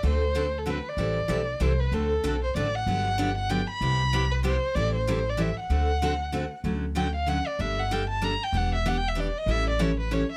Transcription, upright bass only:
X:1
M:3/4
L:1/8
Q:"Swing" 1/4=191
K:Dmix
V:1 name="Upright bass" clef=bass
D,,6 | A,,,2 B,,,2 C,,2 | D,,2 B,,,2 A,,,2 | G,,,6 |
C,,6 | A,,,6 | D,,6 | [K:D] D,,6 |
G,,,6 | E,,,6 | A,,,6 |]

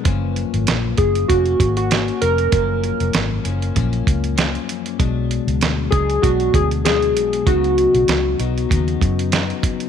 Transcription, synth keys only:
X:1
M:4/4
L:1/16
Q:"Swing 16ths" 1/4=97
K:F#
V:1 name="Synth keys"
z6 G2 F3 F3 A2- | A4 z12 | z6 G2 F2 G2 G4 | F12- F2 z2 |]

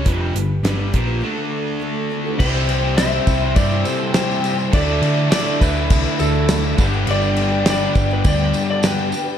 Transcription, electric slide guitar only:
X:1
M:4/4
L:1/16
Q:1/4=102
K:G
V:1 name="Electric slide guitar"
z16 | c4 e4 d2 c2 c3 z | d4 d2 B4 A4 z2 | d4 d3 B d3 d B3 z |]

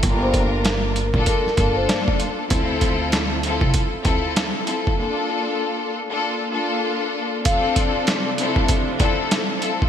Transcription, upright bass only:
X:1
M:4/4
L:1/16
Q:"Swing 16ths" 1/4=97
K:Dm
V:1 name="Upright bass" clef=bass
G,,,6- G,,, B,,, z2 G,,,2 z4 | D,,6- D,, C,, z2 D,,3 z3 | z16 | z16 |]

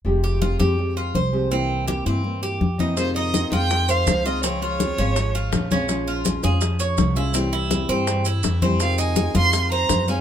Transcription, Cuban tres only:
X:1
M:4/4
L:1/8
Q:1/4=165
K:Fm
V:1 name="Cuban tres"
z G F G2 F c2 | C2 G C2 G2 E | z E2 F2 c2 F | C F2 D2 F2 D- |
D F2 A2 d2 =E | C =E2 C2 E2 C- | C E2 F2 c2 D |]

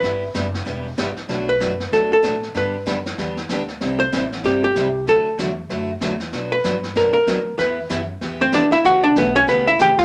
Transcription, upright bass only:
X:1
M:4/4
L:1/8
Q:"Swing" 1/4=191
K:G
V:1 name="Upright bass" clef=bass
G,,,2 F,,,2 E,,,2 G,,, z | B,,,2 F,,2 D,,2 A,,2 | G,,2 F,,2 E,,2 D,,2 | C,,2 A,,,2 G,,,2 C,,2 |
D,,2 E,,2 F,,2 E,,2 | B,,2 G,,2 F,, z D,,2 | E,,2 F,,2 E,,2 D,,2 | ^C,,2 B,,,2 C,,2 A,,, z |]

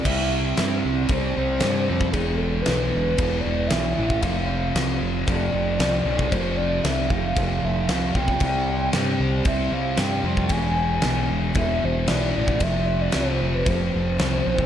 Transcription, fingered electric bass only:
X:1
M:4/4
L:1/8
Q:1/4=115
K:C
V:1 name="Fingered electric bass" clef=bass
C,,2 G,, C,, C,, C,, G,, F,, | E,,,2 B,,, E,,, E,,, E,,, B,,, A,,, | F,,,2 C,, F,,, F,,, F,,, C,, B,,, | F,,,2 C,, F,,, F,,, F,,, C,, B,,, |
C,,2 G,, C,, C,, C,, G,, F,, | E,,,2 B,,, E,,, E,,, E,,, B,,, A,,, | F,,,2 C,, F,,, F,,, F,,, C,, B,,, |]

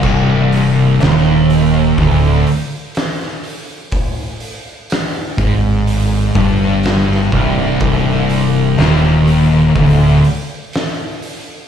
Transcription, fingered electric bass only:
X:1
M:4/4
L:1/8
Q:1/4=62
K:Cm
V:1 name="Fingered electric bass" clef=bass
C,,,2 E,,,2 D,,, z3 | z3 A,,,2 G,,,2 C,,, | C,,,2 E,,,2 D,,, z3 |]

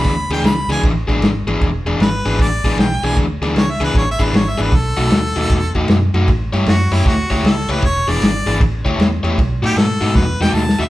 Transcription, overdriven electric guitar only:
X:1
M:4/4
L:1/8
Q:"Swing" 1/4=154
K:Emix
V:1 name="Overdriven electric guitar"
[E,B,DG] [E,B,DG] z [E,B,DG] z [E,B,DG] z [E,B,DG] | z [E,B,DG] z [E,B,DG] z [E,B,DG] z [E,B,DG] | z [E,B,DG] z [E,B,DG] z [E,B,DG] z [E,B,DG] | z [B,,A,^DF] z [B,,A,DF] z [B,,A,DF] z [B,,A,DF] |
z [A,E=Gc] z [A,EGc] z [A,EGc] z [A,EGc] | z [E,B,DG] z [E,B,DG] z [A,E=Gc] z [A,EGc] | z [B,,A,^DF] z [B,,A,DF] z [B,,A,DF] z [B,,A,DF] |]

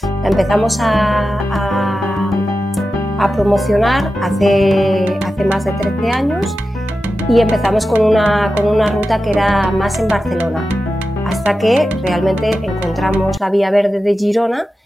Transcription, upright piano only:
X:1
M:4/4
L:1/8
Q:1/4=197
K:G
V:1 name="Upright piano"
[G,Gg]2 [B,Bd] [G,Gg]2 [B,Bd]2 [B,,Bc]- | [B,,Bc] [G,Gg]2 [B,,Bc]2 [G,Gg]2 [G,Gg] | [G,Gg]2 [B,Bd] [G,Gg]2 [B,Bd]2 [B,,Bc]- | [B,,Bc] [G,Gg]2 [B,,Bc]2 [G,Gg]2 [G,Gg] |
[G,G] [Dd]2 [B,B]2 [G,G] [B,B] [_A,_A]- | [_A,_A] [B,B] [^G^g]2 [B,B] [Ee]2 [E,E] | [E,E] [B,B]2 [A,A]2 [E,E] [A,A] [F,F]- | [F,F] [A,A] [Ff]2 [A,A] [Dd]2 [F,F] |
[F,F] [Ee]2 [B,B]2 [F,F] [B,B] [E,E]- | [E,E] [G,G] [Ee]2 [G,G] [Cc]2 [D,D] | [D,D] [A,A]2 [F,F]2 [D,D] [F,F] [G,G] |]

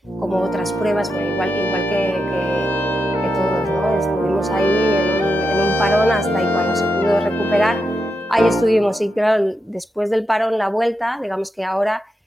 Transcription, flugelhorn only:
X:1
M:4/4
L:1/8
Q:1/4=115
K:Bb
V:1 name="Flugelhorn"
D4 D4 | E6 E2 | D4 C4 | C3 z C2 C z |
D z6 z |]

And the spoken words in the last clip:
como otras pruebas, bueno, igual, igual que, que, todos, ¿no? Estuvimos ahí en un, en un parón hasta y cuando se pudo recuperar, ahí estuvimos y claro, después del parón, la vuelta, digamos que ahora